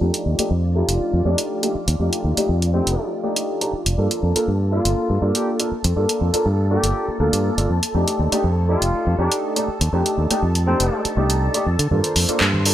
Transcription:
Already playing: F4 D5
0.01 F2 A3 D4 D#4 G4
0.14 closed hi-hat
0.26 D#2
0.38 A3 D4 D#4 G4, muted fingered electric bass stroke, closed hi-hat
0.51 F2
0.75 A3 D4 D#4 F4 G4
0.88 F1, closed hi-hat
1.01 muted fingered electric bass stroke
1.13 F2
1.25 F2 A3 D4 D#4 G4
1.38 closed hi-hat
1.62 A3 D4 D#4 G4, closed hi-hat
1.75 muted fingered electric bass stroke
1.88 D#2, closed hi-hat
1.99 F2 A3 D4 D#4 G4
2.13 closed hi-hat
2.24 D#2
2.37 A3 D4 D#4 G4, muted fingered electric bass stroke, closed hi-hat
2.49 F2
2.62 closed hi-hat
2.74 A3 C4 D4 D#4 G4
2.87 F1, closed hi-hat
3.23 A3 D4 D#4 G4
3.36 closed hi-hat
3.61 A3 D4 D#4 G4, closed hi-hat
3.73 muted fingered electric bass stroke
3.86 F1, closed hi-hat
3.98 G2 A#3 D4 F4 A4 A5
4.11 closed hi-hat
4.23 F2
4.35 A#3 D4 F4 A4, muted fingered electric bass stroke, closed hi-hat
4.48 G2
4.72 A#3 D4 F4 A4
4.85 G1, closed hi-hat
4.97 muted fingered electric bass stroke
5.10 G2
5.22 G2 A#3 D4 F4 A4
5.35 G4, closed hi-hat
5.59 A#3 D4 F4 A4, closed hi-hat
5.72 muted fingered electric bass stroke
5.84 F2, closed hi-hat
5.96 G2 A#3 D4 F4 A4
6.09 closed hi-hat
6.21 F2
6.33 A#3 D4 F4 A4, muted fingered electric bass stroke, closed hi-hat
6.46 G2
6.70 A#3 D4 F4 G4 A4
6.83 G1, closed hi-hat
7.08 muted fingered electric bass stroke
7.20 D2 A#3 D4 F4 A4
7.33 G2, closed hi-hat
7.58 G1 A#3 D4 F4 A4, closed hi-hat
7.70 F2
7.83 closed hi-hat
7.94 F2 A3 D4 D#4 G4
8.08 closed hi-hat
8.19 D#2
8.32 A3 D4 D#4 G4, muted fingered electric bass stroke, closed hi-hat
8.44 F2
8.68 A3 D4 D#4 F4 G4
8.82 F1, closed hi-hat
8.94 muted fingered electric bass stroke
9.07 F2
9.18 F2 A3 D4 D#4 G4
9.32 closed hi-hat
9.56 A3 D4 D#4 G4, closed hi-hat
9.68 muted fingered electric bass stroke
9.81 D#2, closed hi-hat
9.93 F2 A3 D4 D#4 G4
10.06 closed hi-hat
10.18 D#2
10.30 A3 D4 D#4 G4, muted fingered electric bass stroke, closed hi-hat
10.43 F2
10.55 closed hi-hat
10.67 A3 C4 D4 D#4 G4
10.80 F1, closed hi-hat
11.05 muted fingered electric bass stroke, closed hi-hat
11.17 C2 A3 D4 D#4 G4
11.30 closed hi-hat
11.54 A3 D4 D#4 G4, closed hi-hat
11.66 F2
11.79 D3, closed hi-hat
11.91 G2 A#3 D4 F4 A4 C5 C6, high conga, shaker
12.04 closed hi-hat
12.16 F2, open hi-hat
12.29 A#3 D4 F4 A4, muted fingered electric bass stroke, closed hi-hat
12.40 G2, clap
12.53 high conga
12.65 A#3 D4 F4 A4, open hi-hat, shaker

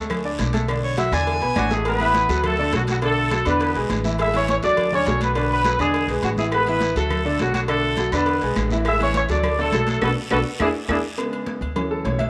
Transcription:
Already playing: D2 A3 A4 A5
0.10 cowbell, high conga, low conga, low agogo, long guiro, claves
0.25 D4 D5 D6, high conga
0.39 B1, cowbell, high conga, low timbale, low agogo, short guiro
0.53 A3 A4 A5, cowbell, high conga, low agogo, short guiro
0.68 D3 D4 D5, cowbell, low agogo, long guiro, claves
0.84 C#5, high conga
0.97 F#3 F#4 E5 F#5, cowbell, high conga, low timbale, low agogo, short guiro
1.12 E2 D3 D4 D5 G#5, low agogo, short guiro, claves
1.27 cowbell, high conga, low agogo, long guiro
1.42 B1 B3 B4 B5, cowbell, high conga
1.56 A1 F#3 D4 F#4 D5 D6, cowbell, high conga, low timbale, low agogo, short guiro, claves
1.71 G#3 A3 G#4 A4 A5, high conga, short guiro
1.85 G#3 B3 G#4 A4 B4, cowbell, low agogo, long guiro
2.00 E3 E4 E5, high conga, low agogo
2.15 cowbell, high conga, low timbale, short guiro
2.29 D2 F#3 F#4 A4, high conga, low agogo, short guiro
2.44 A3 A4, cowbell, high conga, low conga, low agogo, long guiro
2.59 D3 D4 D5
2.73 B1 F#3 F#4 A4, cowbell, high conga, low timbale, low agogo, short guiro
2.87 F#3 F#4, cowbell, high conga, low agogo, short guiro
3.02 D3 A3 D4 A4 D5, cowbell, high conga, low agogo, long guiro
3.18 high conga
3.31 F#3 F#4 A4, cowbell, high conga, low timbale, low agogo, short guiro
3.45 E2 D3 B3 D4 B4 D5, low agogo, short guiro
3.60 cowbell, high conga, low agogo, long guiro
3.75 B1 G#3 G#4 B4, cowbell, high conga
3.90 A1, cowbell, high conga, low timbale, low agogo, short guiro
4.04 E3 E4 E5, high conga, short guiro
4.18 G#3 E4 G#4 A4 E5, cowbell, low agogo, long guiro
4.33 E3 C#4 E4 C#5 E5, high conga, low agogo
4.48 C#4 C#5, cowbell, high conga, low timbale, short guiro
4.63 D2 F#3 D4 F#4 A4 D5, high conga, low agogo, short guiro
4.77 cowbell, high conga, low conga, low agogo, long guiro
4.93 D3 C#4 D4 C#5 D5, high conga, low conga
5.06 B1 F#3 F#4 A4, cowbell, high conga, low timbale, low agogo, short guiro
5.21 B3 B4, cowbell, high conga, low agogo, short guiro
5.35 D3 D4 D5, cowbell, high conga, low agogo, long guiro
5.51 B3 B4, high conga
5.65 F#3 F#4 A4, cowbell, high conga, low timbale, low agogo, short guiro
5.79 E2 D3 G#3 D4 G#4 D5, low agogo, short guiro
5.94 cowbell, high conga, low agogo, long guiro
6.08 B1 G#3 G#4 B4, cowbell, high conga
6.22 A1 F#3 F#4, cowbell, high conga, low timbale, low agogo, short guiro
6.37 E3 G#3 E4 G#4 E5, high conga, short guiro
6.52 G#3 B3 G#4 A4 B4, cowbell, low agogo, long guiro, claves
6.66 E3 E4 E5, high conga, low agogo
6.81 cowbell, high conga, low timbale, short guiro
6.96 D2 F#3 A3 F#4 A4, high conga, low agogo, short guiro
7.10 cowbell, high conga, low conga, low agogo, long guiro, claves
7.25 D3 D4 D5
7.39 B1 F#3 F#4 A4, cowbell, high conga, low timbale, low agogo, short guiro
7.54 F#3 F#4, cowbell, high conga, low agogo, short guiro
7.68 D3 A3 D4 A4 D5, cowbell, low agogo, long guiro, claves
7.83 high conga
7.97 F#3 F#4 A4, cowbell, high conga, low timbale, low agogo, short guiro
8.12 E2 D3 B3 D4 B4 D5, low agogo, short guiro, claves
8.26 cowbell, high conga, low agogo, long guiro
8.41 B1 G#3 G#4 B4, cowbell, high conga
8.56 A1, cowbell, high conga, low timbale, low agogo, short guiro, claves
8.70 E3 E4 E5, high conga, short guiro
8.85 G#3 E4 G#4 A4 E5, cowbell, low agogo, long guiro, claves
9.00 E3 C#4 E4 C#5 E5, high conga, low agogo
9.14 C#4 C#5, cowbell, high conga, low timbale, short guiro
9.29 D2 F#3 D4 F#4 A4 D5, high conga, low agogo, short guiro
9.43 cowbell, high conga, low conga, low agogo, long guiro, claves
9.58 D3 A3 D4 A4 D5, high conga
9.72 B1 F#3 F#4 A4, cowbell, high conga, low timbale, low agogo, short guiro
9.87 A3 A4, cowbell, high conga, low agogo, short guiro
10.01 B1 B3 D4 F#4 A4 B4, cowbell, high conga, high timbale, long guiro, claves
10.30 B1 B3 D4 F#4 A4 B4, cowbell, high conga, high timbale, long guiro, claves
10.60 E2 D4 E4 G#4, cowbell, high conga, high timbale, long guiro, claves
10.88 E2 D4 E4 G#4, cowbell, high conga, high timbale, long guiro, claves
11.18 C#3 G#3 B3, cowbell, high conga, low agogo
11.32 high conga, low agogo
11.46 cowbell, high conga, low timbale
11.61 D2, high conga, low agogo
11.75 E3 F#3 C#4, cowbell, high conga, low conga, low agogo
11.91 A4, high conga
12.05 B1 C#5, cowbell, high conga, low timbale, low agogo
12.19 E5, cowbell, high conga, low agogo

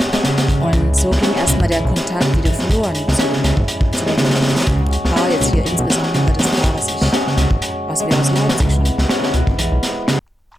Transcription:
Already playing: G#3 C#4 F#4
0.00 snare, closed hi-hat
0.13 G#3, snare, closed hi-hat
0.24 C#3, snare, closed hi-hat
0.38 snare, closed hi-hat
0.48 kick, closed hi-hat
0.62 E3
0.73 C#2 C#3 E4, kick, closed hi-hat
0.98 closed hi-hat
1.11 C#2, snare
1.23 C#4, snare, closed hi-hat
1.36 snare
1.47 C#2 B2, closed hi-hat
1.60 G#1, kick
1.72 B1 E3, closed hi-hat
1.85 B1
1.96 snare, closed hi-hat
2.21 C#3, snare, closed hi-hat
2.34 kick
2.45 E3, kick, closed hi-hat
2.59 snare
2.70 kick, closed hi-hat
2.83 closed hi-hat
2.95 closed hi-hat
3.08 C#2, snare
3.19 C#4, snare, closed hi-hat
3.33 C#3, snare
3.44 C#2 C#3, snare, closed hi-hat
3.57 G#1, kick
3.68 closed hi-hat
3.81 kick
3.93 snare, closed hi-hat
4.06 G#3, snare
4.18 C#3, snare, closed hi-hat
4.24 snare, closed hi-hat
4.30 snare, closed hi-hat
4.35 snare, closed hi-hat
4.42 snare, closed hi-hat
4.48 snare, closed hi-hat
4.56 E3, snare, closed hi-hat
4.60 snare, closed hi-hat
4.67 C#2 C#3 F#4, kick, closed hi-hat
4.93 closed hi-hat
5.05 C#2, snare
5.16 C#4, snare, closed hi-hat
5.29 snare
5.41 C#2 B2, closed hi-hat
5.53 G#1, kick
5.65 B1 E3, closed hi-hat
5.79 B1
5.90 snare, closed hi-hat
6.03 snare
6.14 C#3, snare, closed hi-hat
6.28 kick
6.39 E3, snare, closed hi-hat
6.45 snare, closed hi-hat
6.52 snare, closed hi-hat
6.57 snare, closed hi-hat
6.64 kick, closed hi-hat
6.77 closed hi-hat
6.88 closed hi-hat
7.01 C#2, snare
7.13 C#4, snare, closed hi-hat
7.26 C#3, snare
7.37 C#2 C#3, snare, closed hi-hat
7.51 G#1, kick
7.62 closed hi-hat
8.00 G#3
8.11 C#3, snare, closed hi-hat
8.25 snare
8.36 snare, closed hi-hat
8.49 E3, snare, closed hi-hat
8.60 C#2 C#3 B3 E4, kick, closed hi-hat
8.85 closed hi-hat
8.98 C#2, snare
9.09 C#4, snare, closed hi-hat
9.23 snare
9.34 C#2 B2, closed hi-hat
9.47 G#1, kick
9.59 B1 E3, closed hi-hat
9.72 B1
9.83 snare, closed hi-hat
10.08 C#3, snare, closed hi-hat

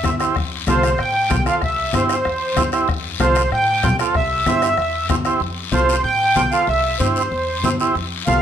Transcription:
Already playing: E5
0.04 G2 E4 G4 C5, bombo low, bombo rim, high conga, short guiro
0.19 E4 G4 C5, bombo rim, short guiro
0.35 F2, bombo low, bombo rim, high conga, long guiro
0.67 C2 F4 A4 C5, bombo rim, high conga, short guiro
0.83 bombo rim, short guiro
0.98 A2 G5, bombo rim, high conga, long guiro
1.30 C2 F4 A4 C5, bombo low, bombo rim, high conga, short guiro
1.46 F4 A4 C5 F5, bombo rim, short guiro
1.61 C2 E5, bombo low, bombo rim, high conga, long guiro
1.93 G2 E4 G4 C5, bombo rim, high conga, short guiro
2.09 C5, bombo rim, short guiro
2.25 E2, bombo rim, high conga, long guiro
2.57 G2 E4 G4 C5, bombo low, bombo rim, high conga, short guiro
2.72 E4 G4 C5, bombo rim, short guiro
2.88 F2, bombo low, bombo rim, high conga, long guiro
3.20 C2 F4 A4 C5, bombo rim, high conga, short guiro
3.35 bombo rim, short guiro
3.51 A2 G5, bombo rim, high conga, long guiro
3.83 C2 F4 A4 C5, bombo low, bombo rim, high conga, short guiro
3.99 F4 A4 C5, bombo rim, short guiro
4.14 C2 E5, bombo low, bombo rim, high conga, long guiro
4.46 G2 E4 G4 C5, bombo rim, high conga, short guiro
4.62 bombo rim, short guiro
4.77 E2, bombo rim, high conga, long guiro
5.09 G2 E4 G4 C5, bombo low, bombo rim, high conga, short guiro
5.25 E4 G4 C5, bombo rim, short guiro
5.40 F2, high conga, long guiro
5.72 C2 F4 A4 C5, high conga, short guiro
5.89 short guiro
6.03 A2 G5, high conga, long guiro
6.36 C2 F4 A4 C5, high conga, short guiro
6.51 F4 A4 C5 F5, short guiro
6.67 C2 E5, high conga, long guiro
7.00 G2 E4 G4 C5, high conga, short guiro
7.16 C5, short guiro
7.31 E2, high conga, long guiro
7.63 G2 E4 G4 C5, high conga, short guiro
7.80 E4 G4 C5, short guiro
7.95 F2, high conga, long guiro
8.26 C2 F4 A4 C5 F5, high conga, short guiro

